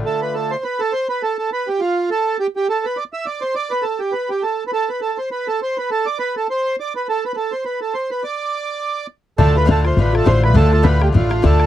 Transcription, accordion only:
X:1
M:4/4
L:1/16
Q:"Swing" 1/4=206
K:Ddor
V:1 name="Accordion"
A2 B2 A2 c2 B2 A2 c2 B2 | A2 A2 B2 G2 F4 A4 | G2 G2 A2 B2 d2 e2 d2 c2 | d2 B2 A2 G2 B2 G2 A3 z/2 B/2 |
A2 B2 A2 c2 B2 A2 c2 B2 | A2 d2 B2 A2 c4 d2 B2 | A2 B3/2 B/2 A2 c2 B2 A2 c2 B2 | d12 z4 |
A2 B2 A2 c2 B2 A2 c2 B2 | A2 A2 B2 G2 F4 A4 |]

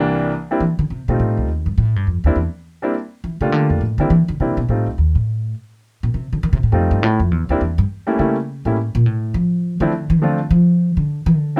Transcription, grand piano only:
X:1
M:4/4
L:1/8
Q:"Swing" 1/4=206
K:F
V:1 name="Grand piano"
[C,,E,G,B,D]2 z [G,B,CDE] z3 [G,A,C_EF]- | [G,A,C_EF]2 z4 z [G,B,CD=E] | z3 [G,B,CDE] z3 [G,A,B,DF]- | [G,A,B,DF]2 z [G,B,CDE] z2 [G,B,CDE] z |
[G,A,C_EF] z6 z | z6 [G,A,C_EF]2 | z3 [G,B,CDE] z3 [G,A,B,_DE] | [G,A,B,^CE] z2 [G,A,B,CE] z4 |
z3 [F,A,CDE] z2 [F,A,CDF] z | z6 z G, |]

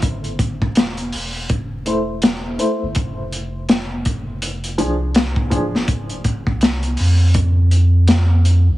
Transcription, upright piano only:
X:1
M:4/4
L:1/8
Q:"Swing 16ths" 1/4=82
K:Flyd
V:1 name="Upright piano"
z4 z [A,Ec] z [A,Ec] | z4 z [F,D_A] z [F,DA] | z8 |]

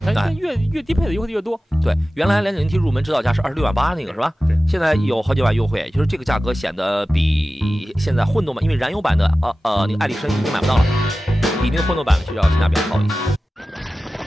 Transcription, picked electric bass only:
X:1
M:4/4
L:1/16
Q:1/4=90
K:G#m
V:1 name="Picked electric bass" clef=bass
G,,,2 z G,,, z B,,,2 z3 D,,2 z G,, z =G,,, | G,,,2 z G,,, z B,,,2 z3 D,,2 z G,, z =G,,, | G,,,2 z G,,, z B,,,2 z3 D,,2 z G,, z =G,,, | G,,,2 z G,,, z2 D,,2 z2 G,,2 z G,, z =G,,, |
G,,,2 z G,,, z B,,,2 z3 D,,2 z G,, z =G,,, |]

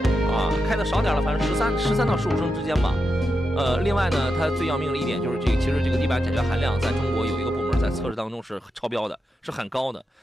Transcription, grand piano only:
X:1
M:6/8
L:1/8
Q:3/8=44
K:Fm
V:1 name="Grand piano"
A, E A, E A, E | F, C F C2 F, | C, C F C2 F, |]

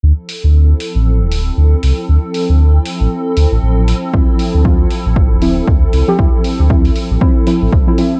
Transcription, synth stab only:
X:1
M:4/4
L:1/16
Q:"Swing 16ths" 1/4=117
K:Dm
V:1 name="Synth stab"
z16 | z16 | [F,CE]4 [F,CF] z4 z [F,CE]2 z3 [F,CG] | [F,E]4 [F,CE] z3 [F,CE] z [F,CE] z2 [F,CE] [F,CE] z |]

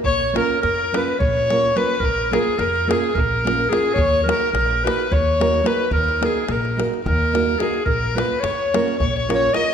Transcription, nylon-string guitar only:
X:1
M:7/8
L:1/8
Q:1/4=108
K:Bbphr
V:1 name="Nylon-string guitar"
z [B,DFB] z [B,DFB] z [B,DFB] [B,DFB] | z [B,DFB] z [B,DFB] z [B,DFB] [B,DFB] | z [B,EGB] z [B,EGB] z [B,EGB] [B,EGB] | z [B,EGB] z [B,EGB] z [B,EGB] [B,EGB] |
z [B,DFB] z [B,DFB] z [B,DFB] [B,DFB] |]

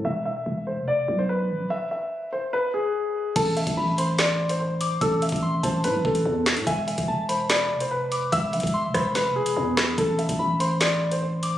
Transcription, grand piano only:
X:1
M:4/4
L:1/16
Q:1/4=145
K:Am
V:1 name="Grand piano"
e2 e4 c2 d3 c B4 | e2 e4 c2 B2 ^G6 | A2 e4 c2 d3 c c4 | A2 e4 c2 B2 A6 |
e2 e4 c2 d3 c B4 | e2 e4 c2 B2 ^G6 | A2 e4 c2 d3 c c4 |]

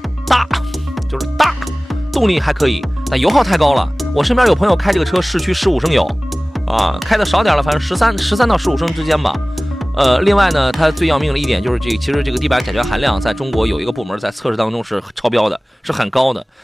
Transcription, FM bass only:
X:1
M:4/4
L:1/8
Q:"Swing 16ths" 1/4=129
K:Cmix
V:1 name="FM bass" clef=bass
z D,, z D,, z C,, z D,, | z D,, z D,, z C,, z D,, | z D,, z D,, z D,, z D,, | z D,, z D,, z C,, z D,, |
z D,, z D,, z C,, z D,, | z D,, z D,, z C,, z D,, | z D,, z D,, z D,, z D,,, | D,, z D,, z4 z |]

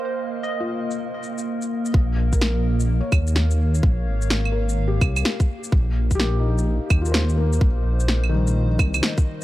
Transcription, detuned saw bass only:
X:1
M:4/4
L:1/8
Q:"Swing 16ths" 1/4=127
K:Bbdor
V:1 name="Detuned saw bass" clef=bass
z8 | B,,,4 z E,,3 | B,,, A,,,4 C,, z2 | B,,,4 z E,,3 |
B,,, B,,,4 C,, z2 |]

